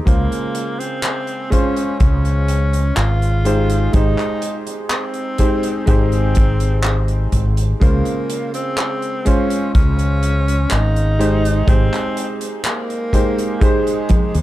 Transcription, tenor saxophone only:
0.07 0.81 A#3 loud
0.79 1.53 C4 loud
1.51 1.99 C#4 loud
2.00 2.98 C#4 loud
2.96 3.95 F4 loud
3.94 4.64 D#4 loud
4.91 5.83 C4 loud
5.88 7.29 C4 loud
7.82 8.50 A#3 loud
8.55 9.28 C4 loud
9.27 9.74 C#4 loud
9.75 10.74 C#4 loud
10.72 11.70 D#4 loud
11.69 12.39 C4 loud
12.66 13.64 A#3 loud
13.62 14.42 G#3 medium

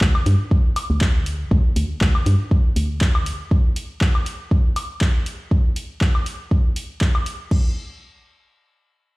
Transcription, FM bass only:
0.01 0.19 D2 loud
0.26 0.35 G2 loud
0.90 1.45 D2 medium
1.51 1.60 D2 loud
1.76 1.85 D2 medium
2.01 2.19 D2 loud
2.26 2.35 G2 loud
2.76 3.33 D2 medium

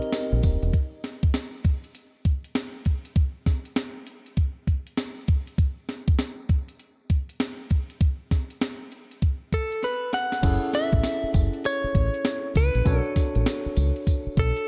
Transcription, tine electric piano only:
0.00 0.71 C4 medium
0.00 0.71 D#4 medium
0.00 0.72 G4 medium
0.00 0.72 A#4 medium
10.42 12.81 C#4 medium
10.42 12.82 E4 medium
10.42 12.82 G#4 medium
10.42 12.82 A4 medium
12.85 12.94 C#4 medium
12.85 14.68 F#4 medium
12.85 14.68 A4 medium
12.85 14.68 C#5 medium
12.91 14.68 D4 medium

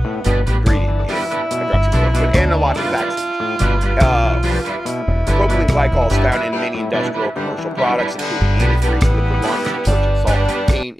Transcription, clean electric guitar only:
0.24 0.37 B3 medium
0.24 0.38 D4 medium
0.24 0.38 G4 medium
0.24 0.38 B4 medium
0.46 0.57 B3 soft
0.46 0.56 D4 medium
0.46 0.56 G4 medium
0.46 0.56 B4 medium
1.08 1.21 B3 medium
1.08 1.21 D4 medium
1.08 1.22 G4 medium
1.08 1.22 B4 loud
1.31 1.41 B3 medium
1.31 1.40 D4 medium
1.31 1.40 G4 medium
1.31 1.40 B4 medium
1.93 2.05 G3 medium
1.93 2.06 D4 medium
1.93 2.06 F4 medium
1.93 2.06 B4 medium
2.15 2.24 G3 soft
2.15 2.24 D4 soft
2.15 2.24 F4 soft
2.15 2.23 B4 medium
2.76 2.89 G3 medium
2.76 2.89 D4 medium
2.76 2.89 F4 medium
2.76 2.89 B4 medium
2.98 3.08 G3 soft
2.98 3.08 D4 medium
2.98 3.07 F4 medium
2.98 3.07 B4 medium
3.59 3.72 G3 medium
3.59 3.72 D4 medium
3.59 3.73 F4 medium
3.59 3.73 B4 loud
3.82 3.91 G3 medium
3.82 3.91 D4 medium
3.82 3.91 F4 medium
3.82 3.91 B4 medium
4.43 4.56 G3 medium
4.43 4.56 D4 medium
4.43 4.56 F4 medium
4.43 4.57 B4 medium
4.65 4.75 G3 medium
4.65 4.75 D4 medium
4.65 4.74 F4 medium
4.65 4.74 B4 medium
5.27 5.39 G3 medium
5.27 5.40 D4 medium
5.27 5.40 E4 medium
5.27 5.40 B4 medium
5.48 5.58 G3 medium
5.48 5.58 D4 medium
5.48 5.58 E4 medium
5.48 5.57 B4 medium
6.10 6.23 G3 medium
6.10 6.23 D4 medium
6.10 6.23 E4 medium
6.10 6.24 B4 medium
6.32 6.42 G3 soft
6.32 6.42 D4 soft
6.32 6.41 E4 medium
6.32 6.41 B4 medium
6.93 7.06 G3 medium
6.93 7.06 D4 medium
6.93 7.06 E4 medium
6.93 7.06 B4 medium
7.14 7.25 G3 soft
7.14 7.25 D4 medium
7.14 7.24 E4 soft
7.14 7.24 B4 medium
7.77 7.89 G3 medium
7.77 7.90 D4 medium
7.77 7.90 E4 medium
7.77 7.90 B4 medium
7.98 8.08 G3 medium
7.98 8.08 D4 medium
7.98 8.08 E4 medium
7.98 8.08 B4 medium
8.60 8.73 B3 medium
8.60 8.73 D4 medium
8.60 8.73 G4 medium
8.60 8.74 B4 loud
8.82 8.92 B3 medium
8.82 8.91 D4 soft
8.82 8.91 G4 medium
8.82 8.91 B4 medium
9.43 9.56 B3 medium
9.43 9.56 D4 medium
9.43 9.57 G4 medium
9.43 9.57 B4 medium
9.65 9.75 B3 medium
9.65 9.75 D4 medium
9.65 9.75 G4 medium
9.65 9.74 B4 medium
10.27 10.39 B3 medium
10.27 10.40 D4 medium
10.27 10.40 G4 medium
10.27 10.40 B4 medium
10.48 10.58 B3 medium
10.48 10.58 D4 soft
10.48 10.58 G4 medium
10.48 10.58 B4 medium

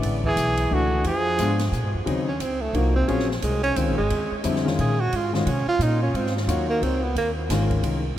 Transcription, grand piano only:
0.00 0.20 D3 medium
0.00 0.20 G#3 medium
0.00 0.20 C#4 medium
0.00 0.21 E4 medium
0.71 1.05 E3 medium
0.71 1.05 A3 soft
0.71 1.05 D4 soft
0.71 1.05 F#4 medium
1.39 1.58 G#3 medium
1.39 1.58 B3 medium
1.39 1.58 D4 medium
1.39 1.59 F4 medium
2.06 2.25 C#3 medium
2.06 2.25 F#3 medium
2.06 2.26 C4 medium
2.06 2.26 D#4 medium
2.75 2.94 F3 medium
2.75 2.94 A#3 soft
2.75 2.94 D#4 soft
2.75 2.94 F#4 medium
3.08 3.27 F#3 medium
3.08 3.28 C4 medium
3.08 3.28 F4 medium
3.08 3.28 G#4 medium
3.77 3.96 D#3 medium
3.77 3.96 G#3 soft
3.77 3.96 C#4 soft
3.77 3.97 F4 medium
4.43 4.63 D3 medium
4.43 4.63 G3 soft
4.43 4.64 C4 medium
4.43 4.64 E4 medium
4.65 4.95 D#3 medium
4.65 4.95 G#3 medium
4.65 4.95 C#4 medium
4.65 4.96 F4 medium
5.33 5.45 D#3 medium
5.33 5.45 G#3 medium
5.33 5.46 C#4 medium
5.33 5.46 F4 medium
6.47 6.99 A#3 medium
6.47 6.99 D#4 medium
6.47 6.99 F4 medium
6.47 6.99 F#4 medium
7.50 8.01 D#3 medium
7.50 8.01 G#3 medium
7.50 8.01 C#4 medium
7.50 8.01 F4 medium

